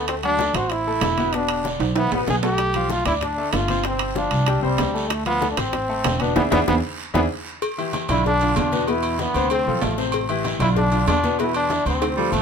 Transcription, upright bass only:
Already playing: D2
0.54 A1
1.01 E1
1.79 B1
2.12 A1
2.28 B1
3.06 D2
3.53 G1
4.31 C2
4.63 C2
4.79 D2
5.57 A1
6.04 E1
6.36 E2
6.52 E2
6.68 E2
7.14 E2
8.09 B1
8.57 E2
9.34 D2
9.67 B1
9.82 A1
10.59 B1
11.07 E2
11.86 D2
12.32 A1

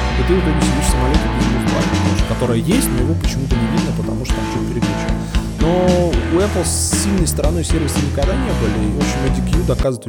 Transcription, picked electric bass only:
0.11 B1
0.36 B1
0.63 B1
0.88 B1
1.14 A1
1.66 A1
1.92 F#2
2.19 A1
2.44 A1
2.71 A1
2.98 F#2
3.24 A1
3.51 A1
3.77 A1
4.03 A1
4.29 A1
4.55 A1
4.82 A1
5.08 A1
5.35 A1
5.61 A1
5.85 D#2
6.13 E1
6.39 E1
6.65 E1
6.92 E1
7.18 D2
7.44 E1
7.70 E1
7.97 E1
8.22 B1
8.48 B1
8.74 B1
9.01 B1
9.27 B1
9.53 B1
9.79 B1

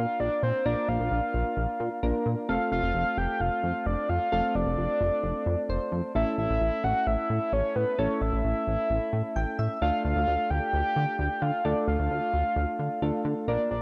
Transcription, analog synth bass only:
0.20 A#1
0.43 A#2
0.66 A#1
0.89 A#1
1.00 A#1
1.11 A#1
1.34 A#1
1.57 A#1
1.80 A#2
2.03 A#1
2.26 A#2
2.49 F1
2.72 F1
2.83 F1
2.95 F1
3.18 F1
3.40 F1
3.63 F2
3.86 F1
4.09 F2
4.32 F1
4.55 F1
4.66 F1
4.78 F1
5.01 F1
5.23 F1
5.46 F2
5.69 F1
5.92 F2
6.15 A1
6.38 A1
6.50 A1
6.61 A1
6.84 A1
7.07 A1
7.30 A2
7.53 A1
7.76 A2
7.98 A1
8.21 A1
8.33 A1
8.44 A1
8.67 A1
8.90 A1
9.13 A2
9.36 A1
9.59 A2
9.82 D2
10.05 D2
10.16 D2
10.28 D2
10.50 D2
10.73 D2
10.96 D3
11.19 D2
11.42 D3
11.65 D2
11.88 D2
11.99 D2
12.11 D2
12.34 D2
12.56 D2
12.79 D3
13.02 D2
13.25 D3
13.48 A#1
13.71 A#1

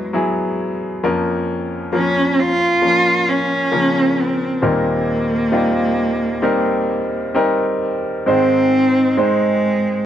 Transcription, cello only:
Already playing: G#3
1.94 C#4
2.39 F4
3.29 C#4
4.21 C4
4.65 A#3
8.30 C4
9.19 G#3

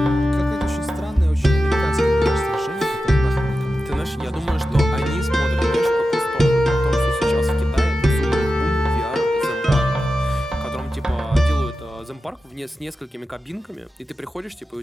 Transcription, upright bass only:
Already playing: C2
0.62 D2
1.16 D2
1.45 D2
3.09 C2
3.92 D2
4.48 D2
4.75 D2
6.39 C2
7.22 D2
7.76 D2
8.05 D2
9.70 C2
10.52 D2
11.07 D2
11.34 D2

